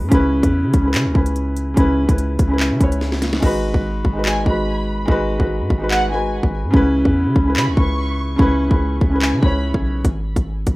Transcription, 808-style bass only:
0.02 0.11 G#2 loud
0.12 0.42 C#2 loud
0.43 0.65 E2 loud
0.64 0.73 C#3 loud
0.74 0.96 C#2 loud
0.94 1.07 C#3 loud
1.05 1.15 C#2 loud
1.15 1.75 C#2 loud
1.77 2.07 C#2 loud
2.09 2.38 C#2 loud
2.39 2.72 C#2 loud
2.71 2.80 C#3 loud
2.81 3.40 C#2 loud
3.43 3.73 G#1 loud
3.74 4.03 G#1 loud
4.05 4.44 G#1 loud
4.46 5.06 G#1 loud
5.08 5.39 G#1 loud
5.40 5.62 G#1 loud
5.61 5.70 G#2 loud
5.70 6.40 G#1 loud
6.43 6.65 G#1 loud
6.64 6.73 G#2 loud
6.74 7.04 C#2 loud
7.05 7.28 E2 loud
7.26 7.35 C#3 loud
7.36 7.58 C#2 loud
7.56 7.69 C#3 loud
7.67 7.77 C#2 loud
7.77 8.37 C#2 loud
8.39 8.70 C#2 loud
8.71 9.00 C#2 loud
9.01 9.34 C#2 loud
9.33 9.42 C#3 loud
9.43 9.73 C#2 loud
9.74 10.03 B1 loud
10.05 10.35 G#1 loud
10.36 10.66 G#1 loud
10.67 10.75 G#1 loud

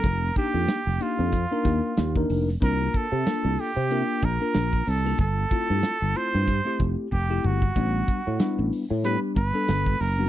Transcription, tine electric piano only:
0.36 0.80 A#3 medium
0.36 0.80 D4 medium
0.36 0.80 D#4 medium
0.36 0.81 G4 medium
1.00 1.32 A#3 medium
1.00 1.33 D4 medium
1.00 1.33 D#4 medium
1.00 1.33 G4 medium
1.51 1.92 A#3 medium
1.51 1.92 D4 medium
1.51 1.93 D#4 medium
1.51 1.93 A#4 medium
2.16 2.47 A#3 medium
2.16 2.48 D4 medium
2.16 2.48 D#4 medium
2.16 2.48 A#4 loud
2.61 3.05 A#3 medium
2.61 3.05 D4 medium
2.61 3.06 F4 medium
2.61 3.06 A#4 medium
3.26 3.70 A#3 medium
3.26 3.70 D4 medium
3.26 3.70 F4 medium
3.26 3.71 A4 medium
3.90 4.22 A#3 medium
3.90 4.23 D4 medium
3.90 4.23 F4 medium
3.90 4.23 A#4 medium
4.40 4.82 A#3 medium
4.40 4.82 D4 medium
4.40 4.82 F4 medium
4.40 4.83 A#4 medium
5.05 5.19 A#3 medium
5.05 5.20 D4 medium
5.05 5.20 F4 medium
5.05 5.20 A4 medium
5.51 5.95 A3 medium
5.51 5.95 C4 medium
5.51 5.95 E4 medium
5.51 5.95 F4 medium
6.15 6.47 A3 medium
6.15 6.48 C4 medium
6.15 6.48 E4 medium
6.15 6.48 F4 medium
6.65 7.06 A3 medium
6.65 7.07 C4 medium
6.65 7.07 E4 medium
6.65 7.07 G4 medium
7.29 7.61 A3 medium
7.29 7.61 C4 medium
7.29 7.62 E4 medium
7.29 7.62 G4 medium
7.76 8.19 G3 medium
7.76 8.20 B3 medium
7.76 8.20 D4 medium
7.76 8.20 F#4 medium
8.40 8.84 G3 medium
8.40 8.84 B3 medium
8.40 8.84 D4 medium
8.40 8.84 E4 medium
9.04 9.36 G3 medium
9.04 9.36 B3 medium
9.04 9.36 D4 medium
9.04 9.37 G4 medium
9.53 9.95 G3 medium
9.53 9.95 B3 medium
9.53 9.95 D4 medium
9.53 9.96 A4 medium
10.18 10.29 G3 medium
10.18 10.29 B3 medium
10.18 10.29 D4 medium
10.18 10.29 F#4 medium

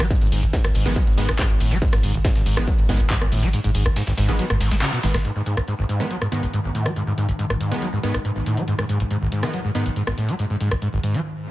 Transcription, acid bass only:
0.00 0.06 G#3 medium
0.10 0.17 G#2 medium
0.21 0.27 G#2 medium
0.32 0.41 G#2 medium
0.43 0.46 G#1 loud
0.53 0.59 G#2 medium
0.64 0.70 G#1 loud
0.75 0.87 G#2 medium
0.86 0.92 F#3 loud
0.96 1.02 F#3 medium
1.07 1.13 G#2 medium
1.18 1.27 G#2 medium
1.29 1.32 G#1 loud
1.39 1.45 G#2 medium
1.50 1.56 G#1 medium
1.60 1.73 A2 medium
1.71 1.77 G#3 medium
1.82 1.88 G#2 medium
1.93 1.99 G#2 medium
2.03 2.12 G#2 medium
2.14 2.18 G#1 loud
2.25 2.31 G#2 medium
2.36 2.41 G#1 loud
2.46 2.59 G#2 medium
2.57 2.63 F#3 loud
2.68 2.74 F#3 medium
2.79 2.84 G#2 medium
2.89 2.98 G#2 medium
3.00 3.03 G#1 loud
3.10 3.16 G#2 medium
3.21 3.27 G#1 medium
3.32 3.44 A2 medium
3.43 3.49 G#3 medium
3.53 3.59 G#2 medium
3.64 3.70 G#2 medium
3.75 3.84 G#2 medium
3.85 3.89 G#1 loud
3.96 4.02 G#2 medium
4.07 4.13 G#1 loud
4.17 4.30 G#2 medium
4.29 4.34 F#3 loud
4.39 4.45 F#3 medium
4.50 4.56 G#2 medium
4.60 4.70 G#2 medium
4.71 4.75 G#3 medium
4.82 4.91 C#3 loud
4.93 4.99 B2 medium
5.03 5.07 G#2 medium
5.14 5.18 G#2 loud
5.25 5.31 G#2 medium
5.36 5.42 G#2 medium
5.46 5.55 G#2 medium
5.57 5.61 G#1 loud
5.68 5.74 G#2 medium
5.79 5.84 G#1 loud
5.89 6.01 G#2 medium
6.00 6.06 F#3 loud
6.11 6.17 F#3 medium
6.22 6.27 G#2 medium
6.32 6.41 G#2 medium
6.43 6.46 G#1 medium
6.54 6.59 G#2 medium
6.64 6.70 G#1 medium
6.75 6.87 A2 medium
6.86 6.92 G#3 medium
6.96 7.02 G#2 medium
7.07 7.13 G#2 medium
7.18 7.27 G#2 medium
7.29 7.32 G#1 loud
7.39 7.45 G#2 medium
7.50 7.56 G#1 loud
7.60 7.73 G#2 medium
7.71 7.77 F#3 loud
7.82 7.88 F#3 medium
7.93 7.99 G#2 medium
8.03 8.12 G#2 medium
8.14 8.18 G#1 loud
8.25 8.31 G#2 medium
8.36 8.42 G#1 medium
8.46 8.59 A2 medium
8.57 8.63 G#3 medium
8.68 8.74 G#2 medium
8.79 8.84 G#2 medium
8.89 8.98 G#2 medium
9.00 9.04 G#1 loud
9.11 9.17 G#2 medium
9.22 9.27 G#1 loud
9.32 9.45 G#2 medium
9.43 9.49 F#3 loud
9.54 9.60 F#3 medium
9.65 9.70 G#2 medium
9.75 9.84 G#2 medium
9.86 9.89 G#1 loud
9.96 10.02 G#2 medium
10.07 10.13 G#1 medium
10.18 10.30 A2 medium
10.29 10.34 G#3 medium
10.39 10.45 G#2 medium
10.50 10.56 G#2 medium
10.61 10.70 G#2 medium
10.72 10.75 G#1 loud
10.82 10.88 G#2 medium
10.93 10.99 G#1 loud
11.03 11.16 G#2 medium
11.14 11.20 F#3 loud

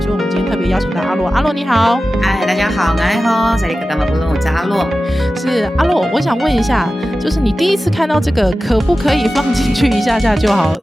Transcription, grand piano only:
0.00 0.17 G#4 medium
0.19 0.77 A#4 loud
0.75 0.98 B4 medium
0.97 1.03 D#5 medium
1.03 1.77 C#5 medium
1.81 1.86 B4 medium
1.86 2.43 C5 loud
2.42 2.96 D#5 loud
2.97 3.70 D#5 loud
3.74 3.81 F5 medium
3.81 3.92 D#5 medium
3.92 4.01 C#5 medium
4.01 4.08 D#5 medium
4.31 4.36 C#5 medium
4.36 4.71 B4 medium
4.74 4.90 C#5 medium
4.92 5.20 C#5 medium
5.19 5.48 B4 medium
5.47 5.85 C#5 medium
5.84 6.03 D#5 medium
6.03 6.41 F5 medium
6.40 6.57 F#5 loud
6.58 7.65 G#5 medium
9.08 9.90 F#5 loud
9.91 10.49 F#5 loud
10.47 10.75 C#5 medium

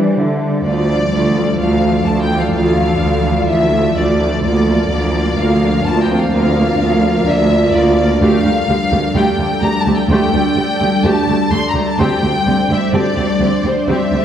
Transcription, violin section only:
0.64 1.55 D5 medium
1.60 2.06 F5 soft
2.06 2.23 A5 medium
2.22 2.38 G5 soft
2.39 2.54 F5 soft
2.55 3.47 F5 medium
3.49 3.95 E5 medium
3.96 4.43 D5 medium
4.44 5.36 D5 medium
5.38 5.85 F5 medium
5.85 6.01 A5 medium
6.03 6.18 G5 medium
6.19 6.32 F5 medium
6.33 7.26 F5 medium
7.27 7.74 E5 medium
7.74 8.21 D5 medium
8.22 9.14 F5 medium
9.17 9.64 G5 medium
9.63 9.79 A#5 medium
9.80 9.95 A5 medium
9.96 10.08 G5 medium
10.09 11.02 G5 medium
11.05 11.52 A5 medium
11.53 11.68 C6 medium
11.69 11.84 A#5 medium
11.86 12.00 A5 medium
12.01 12.71 G5 medium
12.72 12.95 E5 medium
12.94 13.64 D5 medium
13.66 13.89 C5 soft
13.90 14.24 E5 medium

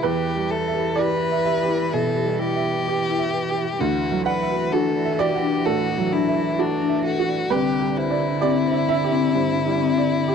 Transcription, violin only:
0.03 0.52 G4 medium
0.51 1.00 A4 medium
0.98 1.95 B4 medium
1.93 2.41 A4 medium
2.39 3.82 G4 medium
3.80 4.25 F#4 medium
4.26 4.75 B4 medium
4.73 5.21 A4 medium
5.19 5.67 G4 medium
5.65 6.14 F#4 medium
6.12 6.61 E4 medium
6.60 7.04 D4 medium
7.05 7.53 F#4 medium
7.51 7.99 G4 medium
7.97 10.34 E4 medium

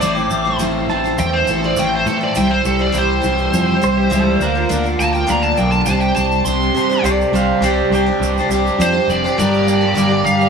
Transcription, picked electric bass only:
0.01 0.25 A1 medium
0.31 0.54 A1 medium
0.60 0.83 A1 medium
0.89 1.13 A1 medium
1.18 1.42 E2 medium
1.47 1.71 A1 medium
1.77 2.01 A1 medium
2.06 2.29 A2 medium
2.36 2.59 C2 medium
2.65 2.88 C2 medium
2.94 3.18 C2 loud
3.24 3.47 C2 medium
3.53 3.76 F2 medium
3.83 4.06 C2 medium
4.11 4.34 C#2 medium
4.39 4.63 D2 medium
4.70 4.93 D2 medium
4.99 5.22 D2 medium
5.28 5.52 D2 loud
5.57 5.81 B1 medium
5.87 6.10 C2 loud
6.16 6.40 C2 medium
6.45 6.68 C2 medium
6.74 6.98 C3 loud
7.03 7.22 C2 loud
7.32 7.50 C2 medium
7.61 7.79 C2 loud
7.90 8.09 C2 medium
8.20 8.38 C2 loud
8.49 8.67 C2 medium
8.78 8.97 F2 medium
9.07 9.26 F1 medium
9.38 9.95 G1 medium
9.96 10.24 G1 medium
10.25 10.49 G1 medium

